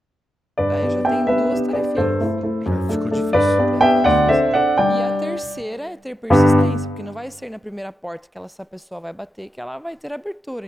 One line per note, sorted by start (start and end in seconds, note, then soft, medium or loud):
0.58 0.81 G2 soft
0.58 1.02 B4 soft
0.58 1.05 D5 medium
0.83 0.99 B3 soft
0.83 0.99 D4 soft
0.83 0.99 G4 soft
1.05 1.22 B3 soft
1.05 1.23 D4 soft
1.05 1.23 G4 soft
1.05 1.25 E5 medium
1.05 1.28 G5 medium
1.27 1.45 B3 soft
1.27 1.45 D4 soft
1.27 1.46 G4 soft
1.27 1.72 B4 medium
1.27 1.55 E5 medium
1.52 1.68 B3 soft
1.52 1.69 D4 soft
1.52 1.69 G4 soft
1.73 1.91 B3 soft
1.73 1.91 D4 soft
1.73 1.92 G4 soft
1.73 1.96 B4 soft
1.73 1.95 D5 medium
1.97 2.20 G2 soft
1.97 2.20 A4 medium
1.97 3.31 C5 medium
2.20 2.37 A3 soft
2.20 2.38 E4 soft
2.20 2.38 A4 soft
2.43 2.60 A3 soft
2.43 2.60 E4 soft
2.43 2.60 A4 soft
2.66 2.89 F#2 medium
2.89 3.06 A3 soft
2.89 3.06 D4 soft
2.89 3.06 A4 soft
3.11 3.28 A3 soft
3.11 3.28 D4 soft
3.11 3.29 A4 soft
3.33 3.57 G2 medium
3.33 3.78 B4 medium
3.33 3.62 D5 medium
3.58 3.75 B3 soft
3.58 3.76 D4 soft
3.58 3.76 G4 soft
3.81 3.99 B3 soft
3.81 3.99 D4 soft
3.81 4.00 G4 medium
3.81 4.04 E5 medium
3.81 4.05 G5 loud
4.04 4.29 D2 medium
4.04 4.28 D5 medium
4.04 4.27 F#5 medium
4.29 4.47 C4 soft
4.29 4.48 D4 soft
4.29 4.48 A4 soft
4.29 4.53 C5 medium
4.29 4.54 E5 medium
4.54 4.72 C4 soft
4.54 4.73 D4 soft
4.54 4.73 A4 soft
4.54 4.77 D5 medium
4.54 4.76 F#5 medium
4.78 5.32 G3 soft
4.78 5.39 D4 soft
4.78 5.39 G4 soft
4.78 5.50 D5 medium
4.78 5.54 G5 medium
6.30 6.58 G2 medium
6.30 6.58 D3 medium
6.30 6.58 B3 medium
6.30 6.58 D4 medium
6.30 6.58 G4 medium
6.30 6.58 B4 medium